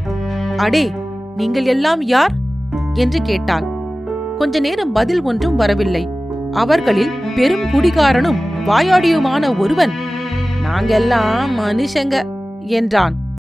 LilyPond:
<<
  \new Staff \with { instrumentName = "Cello" } { \time 6/8 \key g \major \tempo 4. = 45 g4 r2 | r2. | r4. b8 a4 | g8 a4 b4. |
b4 r2 | }
  \new Staff \with { instrumentName = "Upright piano" } { \clef bass \time 6/8 \key g \major g8 g8 g8 g4. | d8 a8 fis'8 a'4. | cis8 cis8 cis8 cis4. | e8 e8 e8 e4. |
g8 g8 g8 g4. | }
  \new Staff \with { instrumentName = "Fingered electric bass" } { \clef bass \time 6/8 \key g \major g,,2~ g,,8 c,8 | d,2~ d,8 b,,8 | cis,2~ cis,8 d,8 | e,2~ e,8 fis,,8 |
g,,2~ g,,8 c,8 | }
>>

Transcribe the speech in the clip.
அடே நீங்கள் எல்லாம் யார்? என்று கேட்டாள். கொஞ்ச நேரம் பதில் ஒன்றும் வரவில்லை. அவர்களில் பெரும் குடிகாரனும் வாயாடியுமான ஒருவன். நாங்கெல்லாம் மனுஷங்க. என்றான்.